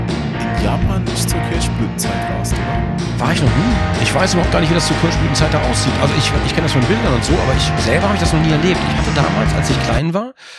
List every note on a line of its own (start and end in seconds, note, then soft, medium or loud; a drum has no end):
0.08 0.26 D2 loud
0.08 0.32 A#2 medium
0.08 0.32 F3 medium
0.08 snare loud
0.08 tambourine medium
0.08 crash medium
0.33 0.51 A#1 medium
0.33 0.56 A#2 medium
0.33 0.57 F3 loud
0.33 0.57 A#3 loud
0.57 0.75 A#1 loud
0.57 0.80 A#2 medium
0.57 0.80 F3 medium
0.57 kick loud
0.57 snare loud
0.57 crash medium
0.82 0.99 A#1 medium
0.82 1.03 A#2 medium
0.82 1.03 F3 medium
0.82 kick medium
1.06 1.25 A#1 medium
1.06 1.28 A#2 medium
1.06 1.28 F3 medium
1.06 snare loud
1.06 tambourine medium
1.06 crash medium
1.30 1.47 A#1 medium
1.30 1.53 A#2 loud
1.30 1.53 F3 loud
1.30 1.53 A#3 loud
1.30 kick medium
1.54 1.88 A#1 medium
1.54 1.76 A#2 medium
1.54 1.76 F3 medium
1.54 kick loud
1.54 snare loud
1.54 crash medium
1.79 2.00 A#2 medium
1.79 2.00 F3 medium
2.02 2.21 A#1 medium
2.02 2.25 A#2 loud
2.02 2.26 F3 loud
2.02 2.26 A#3 loud
2.02 snare loud
2.02 tambourine loud
2.02 crash medium
2.27 2.46 A#1 loud
2.27 2.49 A#2 medium
2.27 2.49 F3 medium
2.51 2.69 A#1 medium
2.51 2.74 A#2 loud
2.51 2.74 F3 loud
2.51 2.75 A#3 medium
2.51 kick loud
2.51 snare loud
2.51 crash medium
2.75 2.92 D2 medium
2.75 2.97 A#2 medium
2.75 2.97 F3 medium
2.75 kick medium
2.98 3.20 A#2 medium
2.98 3.21 F3 medium
2.98 snare medium
2.98 tambourine loud
3.05 3.20 A#1 medium
3.23 3.42 G1 medium
3.23 3.45 A#2 medium
3.23 3.45 F3 medium
3.23 snare medium
3.36 snare medium
3.46 3.69 G#1 medium
3.46 4.92 G#2 medium
3.46 3.95 D#3 medium
3.46 3.75 G#3 medium
3.46 3.73 C4 medium
3.46 3.71 D#4 loud
3.46 kick loud
3.46 snare loud
3.46 crash loud
3.46 tambourine medium
3.70 3.94 F2 medium
3.70 3.99 C4 medium
3.70 4.00 D#4 medium
3.70 kick medium
3.70 ride medium
3.70 tambourine medium
3.75 3.97 G#3 medium
3.94 4.92 D#3 medium
3.94 4.71 G#3 medium
3.94 snare loud
3.94 ride loud
3.94 tambourine loud
3.99 4.20 G#1 loud
3.99 4.71 C4 medium
3.99 4.68 D#4 loud
4.19 ride medium
4.19 tambourine medium
4.23 4.43 G#1 medium
4.43 4.88 G#1 medium
4.43 kick loud
4.43 snare loud
4.43 ride loud
4.43 tambourine soft
4.69 4.93 G#3 medium
4.69 4.95 C4 medium
4.69 4.95 D#4 medium
4.69 ride medium
4.91 5.14 G#1 medium
4.91 5.38 G#2 loud
4.91 5.39 D#3 medium
4.91 5.20 G#3 medium
4.91 snare loud
4.91 ride loud
4.91 tambourine loud
4.95 5.18 C4 medium
4.95 5.15 D#4 loud
5.14 5.38 G#1 medium
5.14 5.41 D#4 medium
5.14 kick medium
5.14 ride medium
5.14 tambourine medium
5.19 5.39 G#3 medium
5.19 5.42 C4 medium
5.39 5.84 G#1 medium
5.39 5.87 G#2 medium
5.39 5.86 D#3 medium
5.39 5.68 G#3 medium
5.39 5.67 C4 medium
5.39 5.63 D#4 medium
5.39 kick loud
5.39 snare loud
5.39 ride loud
5.39 tambourine medium
5.63 5.90 C4 medium
5.63 5.90 D#4 medium
5.63 kick medium
5.63 ride medium
5.63 tambourine medium
5.69 5.88 G#3 medium
5.87 6.09 F1 loud
5.87 6.81 D#3 medium
5.87 6.61 G#3 medium
5.87 6.59 C4 medium
5.87 snare loud
5.87 ride loud
5.87 tambourine medium
5.91 6.58 D#4 medium
6.11 6.32 G#1 loud
6.11 ride medium
6.11 tambourine medium
6.34 6.57 G#2 loud
6.34 kick loud
6.34 snare loud
6.34 ride loud
6.34 tambourine soft
6.57 6.80 G#1 medium
6.57 6.83 C4 medium
6.57 6.85 D#4 medium
6.57 ride medium
6.63 6.83 G#3 medium
6.81 7.05 G#1 medium
6.81 7.28 G#2 medium
6.81 7.29 D#3 loud
6.81 7.09 G#3 loud
6.81 7.07 C4 loud
6.81 snare loud
6.81 ride loud
6.81 tambourine loud
6.86 7.04 D#4 medium
7.05 7.28 E1 medium
7.05 7.30 C4 medium
7.05 7.28 D#4 medium
7.05 kick medium
7.05 ride medium
7.05 tambourine medium
7.10 7.31 G#3 medium
7.29 7.52 F1 loud
7.29 7.77 F3 medium
7.29 7.56 A3 medium
7.29 7.55 C4 loud
7.29 kick loud
7.29 snare loud
7.29 tambourine medium
7.29 crash loud
7.34 7.53 F4 loud
7.54 7.76 D#2 medium
7.54 7.79 A3 medium
7.54 7.80 C4 medium
7.54 7.81 F4 loud
7.54 kick medium
7.54 ride medium
7.54 tambourine medium
7.77 8.00 F1 medium
7.77 8.71 F3 medium
7.77 8.51 A3 medium
7.77 snare loud
7.77 ride loud
7.77 tambourine medium
7.81 8.49 C4 medium
7.81 8.47 F4 loud
8.01 8.24 F1 medium
8.01 ride medium
8.01 tambourine medium
8.25 8.70 F1 loud
8.25 kick loud
8.25 snare loud
8.25 ride loud
8.25 tambourine soft
8.48 8.73 A3 medium
8.48 8.74 C4 medium
8.48 8.76 F4 medium
8.48 ride medium
8.73 8.96 D2 medium
8.73 8.96 F3 medium
8.73 8.96 A3 medium
8.73 8.97 C4 loud
8.73 snare loud
8.73 ride loud
8.73 tambourine medium
8.77 8.95 F4 medium
8.96 9.22 G3 medium
8.96 9.24 A#3 loud
8.96 9.25 D#4 loud
8.96 kick loud
8.96 tambourine medium
8.96 crash loud
9.00 9.20 D#2 medium
9.00 9.20 D#3 medium
9.21 9.65 D#2 loud
9.21 9.66 D#3 medium
9.21 9.49 G3 medium
9.21 9.47 A#3 loud
9.21 snare loud
9.21 tambourine medium
9.26 9.45 D#4 loud
9.45 9.69 A#3 medium
9.45 9.71 D#4 medium
9.45 kick medium
9.45 ride medium
9.45 tambourine medium
9.50 9.67 G3 medium
9.67 9.91 C2 medium
9.67 9.99 D#3 medium
9.67 9.99 G3 medium
9.67 9.99 A#3 medium
9.67 snare loud
9.67 ride loud
9.67 tambourine loud
9.71 9.99 D#4 medium
9.93 9.99 D#2 loud
9.93 kick medium
9.93 ride medium
9.93 tambourine medium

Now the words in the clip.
in Japan nicht zur Kirschblütenzeit warst, oder? War ich noch nie. Ich weiß überhaupt gar nicht, wie das zur Kirschblütenzeit da aussieht. Also ich, ich kenne das von Bildern und so, aber ich selber habe ich das noch nie erlebt. Ich hatte damals, als ich klein war,